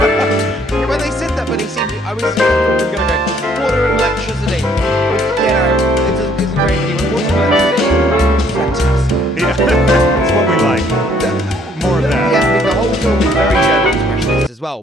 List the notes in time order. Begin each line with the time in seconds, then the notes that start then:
0.01 G3 D4 E4 A4
0.08 G2
0.19 snare
0.27 E3 A3 D4 G4, snare
0.39 hi-hat pedal, ride
0.48 E2
0.57 B1
0.69 A#1 F3 C4 C#4 G#4, kick, ride
0.88 D#3 G#3 C4 G4
0.99 G#3 C4 C#4 F4, hi-hat pedal, ride
1.28 D#2, kick, ride
1.47 F3 A#3 D#4 G4, ride
1.59 hi-hat pedal, ride
1.77 G4 C5 D5 A#5, ride
1.88 G#1, kick, ride
2.19 G3 C4 D#4 A#4, hi-hat pedal, ride
2.37 A#3 D#4 G4 C5, snare, ride
2.49 D#2
2.67 F3 A#3 D#4 G4
2.79 hi-hat pedal, ride
2.96 C#2 F4 C5 D5 A5, ride
3.08 D2, kick, ride
3.26 snare
3.38 hi-hat pedal, ride
3.42 C4 F4 A4 E5
3.56 D4 A4 F5, ride
3.60 B4
3.69 G1, kick, ride
3.89 A3 D4 G4 B4
3.99 F4 B4 E5 A5, hi-hat pedal, ride
4.17 snare, ride
4.28 C2, kick, ride
4.47 snare
4.58 G2, hi-hat pedal, ride
4.63 G3 C4 E4 B4
4.77 A3 E4 C5, kick, crash
4.81 G4
4.88 G1
5.10 G3 C4 E4 A4
5.19 hi-hat pedal, ride
5.32 B4
5.37 A3 D4 G4 C5 E5 A5, ride
5.41 G3 A3 C4 E4 G4 C5
5.48 C2, kick, ride
5.79 hi-hat pedal, ride
5.97 ride
6.08 G1, high tom
6.38 hi-hat pedal, high tom
6.56 E3 A3 D4 E4 G4 B4 D5 G5, mid tom
6.68 E2, kick, crash
6.98 D2 B2 D3 E3 G3 B3 D4 G4, kick, hi-hat pedal, ride
7.17 F3 A3 B3 D4 A4, snare, ride
7.29 F2 D3 G3 B3 D4 E4 B4, kick, ride
7.47 G3 B3 D4 E4 G4 D5
7.51 B3
7.59 E2, kick, hi-hat pedal, ride
7.72 B4
7.77 G3 A#3 C#4 F4 G4 C#5, snare, ride
7.90 D#2 G3 C4 F4 A4
8.09 A#2 C#3 G3 A3 C#4 F4 A4
8.19 C#2, kick, hi-hat pedal, ride
8.38 snare
8.49 A#1 A#2 C#3 G3, kick, ride
8.54 F3 A#3 C#4 G4
8.68 C#3 G3 A#3 C#4 F4 A#4, kick
8.79 C2, kick, hi-hat pedal, ride
9.09 D2 G3 C4 F4 A4, kick, ride
9.39 B1 A2 C3 F3 A3 C4 D4 F4, kick, hi-hat pedal, ride
9.58 E3 G3 A3 C4 F4 G4 B4, ride
9.69 C2 C3 F3 A3 C4 D4 A4, kick, ride
9.86 F3 A3 C4 D4 F4 C5, snare, ride
9.99 D2, hi-hat pedal
10.15 C3 E3 F#3 A3 C4 E4 A4, kick
10.29 F#2 E3 A3 D4 F#4, kick, ride
10.44 A2 C3 E3 F#3 A3 C4 E4
10.59 A2, kick, hi-hat pedal, ride
10.70 F#2
10.77 E2, snare, ride
10.87 F#2 A2 B2 D#3 F#3 A3 B3 D#4, kick, ride
11.07 A2 D#3 F#3 A3 B3 F#4, muted upright bass stroke
11.20 G2, kick, hi-hat pedal, ride
11.39 ride
11.50 E2, kick, ride
11.81 C2 B2 D3 E3 G3 B3 D4 G4, kick, hi-hat pedal, ride
12.00 F3 A3 B3 D4 A4
12.11 D2 D3 G3 B3 D4 E4 B4, kick, ride
12.30 G3 A3 B3 D4 E4 G4 B4 E5
12.41 B1, kick, hi-hat pedal, ride
12.60 G3 B3 D4, ride
12.64 B3 E4 G4 D5
12.71 A1 B3 E4 A4 C#5, kick, ride
12.82 snare
12.92 snare
13.01 C#2 E3 G3 C#4, kick, hi-hat pedal, ride
13.06 B3 E4 G4 C#5
13.20 D#4, snare
13.24 B3 E4 G4 D#5
13.31 B1 G3 C#4 E4, kick, ride
13.35 C#4 G4 B4 E5
13.49 C#4 E4 G4, muted upright bass stroke, kick, crash
13.55 E4 B4 C#5 G5
13.62 A1, hi-hat pedal
13.83 D#4 F#4 G4 B4 F#5
13.92 G#1 F3 A#3 D#4 G4, kick, ride
14.22 C2 C3 D#3 G#3, kick, hi-hat pedal, ride
14.26 D#3 G3 C4 G#4
14.41 A#3, ride